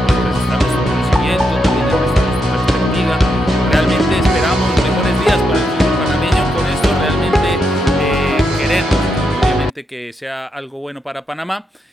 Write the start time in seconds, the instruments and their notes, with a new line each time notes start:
Already playing: overdriven electric guitar B2 F#3 B3 D#4 F#4
0.07 picked electric bass B1, overdriven electric guitar B3, kick, closed hi-hat
0.34 picked electric bass B1, overdriven electric guitar B3, closed hi-hat
0.48 snare
0.60 picked electric bass B1, overdriven electric guitar D#4, kick, snare, closed hi-hat
0.86 picked electric bass B1, overdriven electric guitar B2 F#3 B3 D#4 F#4, closed hi-hat
1.12 picked electric bass B1, overdriven electric guitar B3, upright piano A5, kick, closed hi-hat
1.29 upright piano C#5
1.39 picked electric bass B1, overdriven electric guitar D#4, upright piano A5, closed hi-hat
1.55 upright piano C#5
1.64 picked electric bass B1, overdriven electric guitar B3, kick, snare, closed hi-hat
1.68 upright piano A5
1.81 upright piano C#5
1.90 picked electric bass F#1, overdriven electric guitar B2 F#3 B3 D#4 F#4, upright piano D#4 B4, closed hi-hat
2.16 picked electric bass B1, overdriven electric guitar B3, kick, closed hi-hat
2.42 picked electric bass B1, overdriven electric guitar B3, closed hi-hat
2.56 snare
2.68 picked electric bass B1, overdriven electric guitar D#4, kick, snare, closed hi-hat
2.94 picked electric bass B1, overdriven electric guitar B2 F#3 B3 D#4 F#4, closed hi-hat
3.21 picked electric bass B1, overdriven electric guitar B3, kick, snare
3.47 picked electric bass B1, overdriven electric guitar D#4, snare
3.71 picked electric bass B1, overdriven electric guitar B3, upright piano D#4, kick, snare
3.88 snare
3.98 picked electric bass F#1, upright piano E4, overdriven electric guitar F#4, snare
4.12 floor tom
4.25 picked electric bass B1, overdriven electric guitar B2 D#3 F#3 B3 D#4 F#4, upright piano F#4, kick, crash
4.29 overdriven electric guitar B4
4.38 closed hi-hat
4.51 picked electric bass B1, overdriven electric guitar F#3 B3 D#4 B4, closed hi-hat
4.65 closed hi-hat
4.76 picked electric bass B1, overdriven electric guitar B2 D#3 F#3 B3 D#4 F#4 B4, kick, snare, closed hi-hat
4.91 closed hi-hat
5.02 picked electric bass B1, overdriven electric guitar B3 D#4 F#4, closed hi-hat
5.16 closed hi-hat
5.26 picked electric bass B1, overdriven electric guitar B2 F#3 B3 D#4 F#4, upright piano G#4, kick, closed hi-hat
5.54 overdriven electric guitar F#3 B3 D#4 B4, upright piano E4, closed hi-hat
5.69 snare
5.79 picked electric bass B1, overdriven electric guitar F#3 B3 D#4 F#4, upright piano D#4, kick, snare, closed hi-hat
5.83 overdriven electric guitar B4
5.93 closed hi-hat
6.05 picked electric bass E1, overdriven electric guitar F#3 B3 D#4 F#4 B4, closed hi-hat
6.30 picked electric bass F#1, overdriven electric guitar F#2 C#3 F#3 A#3 C#4 F#4 A#4, upright piano F#4, kick, closed hi-hat
6.45 closed hi-hat
6.57 picked electric bass F#1, overdriven electric guitar C#4 F#4 A#4, closed hi-hat
6.71 closed hi-hat
6.82 picked electric bass F#1, overdriven electric guitar F#3 A#3 C#4 F#4, kick, snare, closed hi-hat
6.87 overdriven electric guitar A#4
7.09 picked electric bass F#1, overdriven electric guitar F#3 A#3 C#4 F#4, closed hi-hat
7.33 picked electric bass F#1, overdriven electric guitar F#2 C#3 F#3 A#3 C#4 F#4, upright piano G#4, kick, closed hi-hat
7.49 closed hi-hat
7.60 picked electric bass F#2, overdriven electric guitar C#4 F#4 A#4, closed hi-hat
7.75 snare, closed hi-hat
7.85 picked electric bass F#1, overdriven electric guitar F#3 A#3 C#4 F#4 A#4, upright piano C#4, kick, snare, closed hi-hat
8.00 closed hi-hat
8.11 picked electric bass F#1, overdriven electric guitar F#3 A#3 C#4 F#4 A#4, closed hi-hat
8.27 upright piano D#4, closed hi-hat
8.37 picked electric bass G#1, overdriven electric guitar G#3 B3 E4 G#4 B4, upright piano E4, kick, crash
8.53 closed hi-hat
8.63 picked electric bass G#1, overdriven electric guitar B3 E4 B4, closed hi-hat
8.79 closed hi-hat
8.89 picked electric bass G#1, overdriven electric guitar G#3 B3 E4 G#4 B4, kick, closed hi-hat
8.93 snare
9.04 closed hi-hat
9.16 picked electric bass G#1, overdriven electric guitar B3 E4 G#4, closed hi-hat
9.30 closed hi-hat
9.42 picked electric bass G#1, overdriven electric guitar G#3 B3 E4 G#4, upright piano F#4, kick, closed hi-hat
9.67 overdriven electric guitar B4